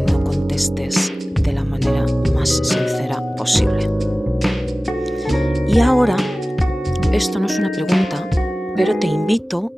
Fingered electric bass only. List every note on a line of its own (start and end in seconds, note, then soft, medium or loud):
0.08 0.86 F#1 loud
1.37 1.76 G#1 medium
1.83 2.21 B1 medium
2.26 2.64 D#2 medium
3.56 4.17 G#1 loud
4.26 5.26 B1 medium
5.30 6.08 C#2 medium
6.86 7.02 F1 medium